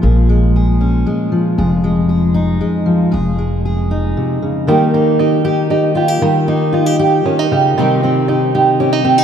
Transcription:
<<
  \new Staff \with { instrumentName = "Five-string banjo" } { \time 3/4 \key ees \mixolydian \tempo 4 = 116 r2. | r2. | r2. | g8 bes8 ees'8 g'8 ees'8 g'8 |
g8 bes8 ees'8 g'8 des'16 ees'16 g'8 | g8 c'8 ees'8 g'8 des'16 ees'16 g'8 | }
  \new Staff \with { instrumentName = "Steel-string acoustic guitar" } { \time 3/4 \key ees \mixolydian << { <aes aes'>8 aes8 aes'8 des'8 aes4 | aes'8 aes8 aes'8 ees'8 aes4 | aes'8 aes8 aes'8 ees'4. | <bes ees' g'>8 ees'8 g'8 g'8 g'8 f'16 g'16 |
r8 ees'8 f'16 g'16 g'4. | <ees c' ees' g'>8 c'8 g'8 ees'8 g'8 c'16 ees'16 | } \\ { bes,2~ bes,8 f8 | f,2~ f,8 f8 | f,2 c8 des8 | ees2. |
ees2 ees8 des8 | c2. | } >> }
  \new Staff \with { instrumentName = "Upright bass" } { \clef bass \time 3/4 \key ees \mixolydian bes,,2 r4 | f,,2 r4 | f,,2 r4 | r2. |
r2. | r2. | }
>>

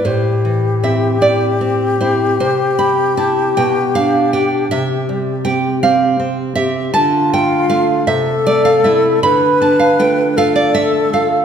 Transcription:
<<
  \new Staff \with { instrumentName = "Flute" } { \time 6/8 \key a \minor \tempo 4. = 52 g'2.~ | g'2.~ | g'2~ g'8 r8 | f'4. a'4. |
b'4. a'4. | }
  \new Staff \with { instrumentName = "Nylon-string guitar" } { \time 6/8 \key a \minor << { c''4 e''8 d''4 c''8 | c''8 b''8 a''8 g''8 f''8 g''8 | e''4 g''8 f''4 e''8 | a''8 g''8 f''8 e''8 d''16 f''16 e''8 |
b''8 a''16 f''16 g''8 f''16 d''16 e''8 f''8 | } \\ { a,8 e8 <c' e'>8 <c' e'>8 c'8 <c' e'>8 | c8 c'8 <c' e'>8 b,8 d'8 <d' g'>8 | c8 g8 <c' g'>8 <c' g'>8 c'8 <c' g'>8 | d8 a8 <a f'>8 c8 a8 <a e'>8 |
d8 d'8 <a f'>8 <a f'>8 a8 <a f'>8 | } >> }
>>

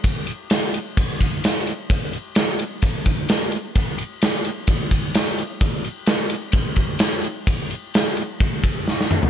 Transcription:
\new DrumStaff \with { instrumentName = "Drums" } \drummode { \time 4/4 \tempo 4 = 129 <bd cymr>8 cymr8 <cymr sn>8 cymr8 <bd cymr>8 <bd cymr>8 <cymr sn>8 cymr8 | <bd cymr>8 cymr8 <cymr sn>8 cymr8 <bd cymr>8 <bd cymr>8 <cymr sn>8 cymr8 | <bd cymr>8 cymr8 <cymr sn>8 cymr8 <bd cymr>8 <bd cymr>8 <cymr sn>8 cymr8 | <bd cymr>8 cymr8 <cymr sn>8 cymr8 <bd cymr>8 <bd cymr>8 <cymr sn>8 cymr8 |
<bd cymr>8 cymr8 <cymr sn>8 cymr8 <bd cymr>8 <bd cymr>8 sn16 sn16 toml16 tomfh16 | }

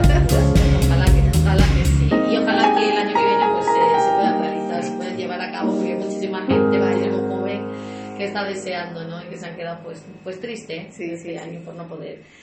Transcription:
<<
  \new Staff \with { instrumentName = "Upright piano" } { \time 4/4 \key aes \major \tempo 4 = 105 <f' f''>2~ <f' f''>8 r4. | <ees' ees''>8. <g' g''>16 <aes' aes''>16 <aes' aes''>8. <bes' bes''>8 <aes' aes''>8 <bes' bes''>16 <bes' bes''>16 <g' g''>8~ | <g' g''>2. r4 | <c' aes' bes'>1~ |
<c' aes' bes'>1 | }
  \new Staff \with { instrumentName = "Upright piano" } { \time 4/4 \key aes \major r8 <f aes des'>8 r2. | <aes bes c'>1 | <g bes ees'>2~ <g bes ees'>8 <g bes ees'>8 r4 | aes,,1~ |
aes,,1 | }
  \new Staff \with { instrumentName = "Fretless electric bass" } { \clef bass \time 4/4 \key aes \major des,8 des,8 des,8 c,8 des,8 ees,8 des,8 des,8 | r1 | r1 | r1 |
r1 | }
  \new DrumStaff \with { instrumentName = "Drums" } \drummode { \time 4/4 <hh bd>8 hh8 <hh bd sn>8 hh8 <hh bd>8 hh8 <hh bd sn>8 hh8 | r4 r4 r4 r4 | r4 r4 r4 r4 | r4 r4 r4 r4 |
r4 r4 r4 r4 | }
>>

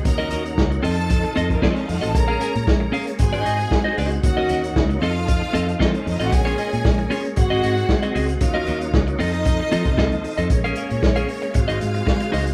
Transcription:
<<
  \new Staff \with { instrumentName = "String section" } { \time 4/4 \key bes \minor \tempo 4 = 115 <bes' bes''>4 r8 <a' a''>8~ \tuplet 3/2 { <a' a''>4 r16 <bes bes'>16 <c' c''>16 <des' des''>16 <ees' ees''>16 <f' f''>16 <ges' ges''>16 <a' a''>16 } | <bes' bes''>4. r8 <aes' aes''>4. r8 | <ges' ges''>4 r8 <f' f''>4. \tuplet 3/2 { <bes bes'>16 <c' c''>16 <des' des''>16 <ees' ees''>16 <f' f''>16 <ges' ges''>16 } | <aes' aes''>4. r8 <ges' ges''>4. r8 |
<f' f''>4 r8 <ees' ees''>2 r8 | <des' des''>2 <f' f''>2 | }
  \new Staff \with { instrumentName = "Clean electric guitar" } { \time 4/4 \key bes \minor r16 <des' ges' bes' ees''>16 <des' ges' bes' ees''>16 r8. <c' f' a' ees''>16 r8. <c' f' a' ees''>16 r16 <c' f' a' ees''>8 r16 <c' f' a' ees''>16 | r16 <des' aes' bes' f''>16 <des' aes' bes' aes''>16 r8. <des' aes' bes' f''>16 r8 <ees' ges' c'' ees''>16 <ees' ges' c'' ees''>16 r8 <ees' ges' c'' ees''>16 <ees' ges' c'' ees''>8 | r16 <des' ges' bes' ees''>16 <des' ges' bes' ees''>16 r8. <c' f' a' ees''>16 r8. <c' f' a' ees''>16 r16 <c' f' a' ees''>16 r8 <c' f' a' ees''>16 | r16 <des' f' aes' des''>16 <des' f' aes' ees''>16 r8. <des' f' aes' des''>16 r8 <c' ges' aes' ees''>16 <c' ges' aes' ees''>16 r8 <c' ges' aes' ees''>16 <c' ges' aes' ees''>16 r16 |
r16 <des' ges' bes' ees''>16 <des' ges' bes' ees''>16 r8. <c' f' a' ees''>16 r8. <c' f' a' ees''>16 r16 <c' f' a' ees''>16 r8 <c' f' a' ees''>16 | r16 <des' aes' bes' f''>16 <des' aes' bes' f''>16 r8 <des' aes' bes' f''>16 r8. <ees' ges' c'' ees''>16 r4 <ees' ges' c'' ees''>16 r16 | }
  \new Staff \with { instrumentName = "Tonewheel organ" } { \time 4/4 \key bes \minor ges'4. a'2~ a'8 | des'2 ges'2~ | ges'4. a'2~ a'8 | des'2 ges'2 |
ges4. a'2~ a'8 | des'2 c'2 | }
  \new Staff \with { instrumentName = "Tonewheel organ" } { \time 4/4 \key bes \minor << { <ees des'>4. <f ees'>2~ <f ees'>8 | bes2 c'2 | <ees des'>4. <f ees'>2~ <f ees'>8 | bes2 c'2 |
<ees des'>4. <f ees'>2~ <f ees'>8 | bes2 aes2 | } \\ { bes4. c'2~ c'8 | aes1 | bes4. c'2~ c'8 | aes1 |
bes4. c'2~ c'8 | aes2 ges2 | } >> }
  \new Staff \with { instrumentName = "Fingered electric bass" } { \clef bass \time 4/4 \key bes \minor ees,8 ees,8 des,8 f,4 f,8 f16 r16 f,16 a,,16 | bes,,8 r16 bes,16 bes,,8 r8 aes,,16 aes,,16 aes,8 r8 des,8 | ees,8 ees,8 des,8 f,4 f,8 f16 r16 f,16 a,,16 | bes,,8 r16 bes,16 bes,,8 r8 aes,,16 aes,,16 aes,8 r8 des,8 |
ees,8 ees,8 des,8 f,4 f16 c16 c,16 ees,16 r16 f,16 | bes,,8 r16 bes,16 bes,,8 r8 aes,,16 aes,,16 aes,8 r8 des,8 | }
  \new DrumStaff \with { instrumentName = "Drums" } \drummode { \time 4/4 <hh bd>16 hh16 hh16 hh16 <bd sn>16 hh16 hho16 hh16 <hh bd>16 hh16 hh16 <hh bd>16 <bd sn>16 hh16 <hho sn>16 hh16 | <hh bd>8 hh16 hh16 <bd sn>8 hho16 hh16 <hh bd>16 hh16 hh16 hh16 <bd sn>8 hho16 hh16 | <hh bd>8 hh16 hh16 <bd sn>16 hh16 hho16 hh16 <hh bd>8 hh16 hh16 <bd sn>16 hh16 hho16 hh16 | <hh bd>16 hh16 hh16 hh16 <bd sn>16 hh16 hho16 hh16 <hh bd>8 hh16 hh16 <bd sn>16 hh16 hho16 hh16 |
<hh bd>8 hh16 hh16 <bd sn>16 hh16 hho16 hh16 <hh bd>8 hh16 <hh bd>16 <bd sn>16 hh16 hho16 hh16 | <hh bd>16 hh16 hh16 hh16 <bd sn>16 hh16 hho16 hh16 <hh bd>16 hh16 hh16 hh16 <bd sn>16 hh16 <hho sn>16 hh16 | }
>>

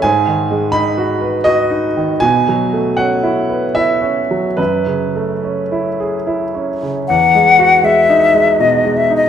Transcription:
<<
  \new Staff \with { instrumentName = "Flute" } { \time 3/4 \key e \major \tempo 4 = 78 r2. | r2. | r2. | fis''4 e''4 dis''8 e''16 dis''16 | }
  \new Staff \with { instrumentName = "Grand piano" } { \time 3/4 \key e \major gis''4 b''4 dis''4 | gis''4 fis''4 e''4 | b'2~ b'8 r8 | r2. | }
  \new Staff \with { instrumentName = "Grand piano" } { \time 3/4 \key e \major \tuplet 3/2 { gis,8 dis8 gis8 dis'8 fis'8 b'8 fis'8 dis'8 dis8 } | \tuplet 3/2 { b,8 fis8 a8 cis'8 e'8 b'8 e'8 cis'8 fis8 } | \tuplet 3/2 { fis,8 cis8 a8 cis'8 e'8 gis'8 e'8 cis'8 cis8 } | \tuplet 3/2 { e,8 gis8 fis'8 gis8 dis'8 gis8 b,8 gis8 dis'8 } | }
>>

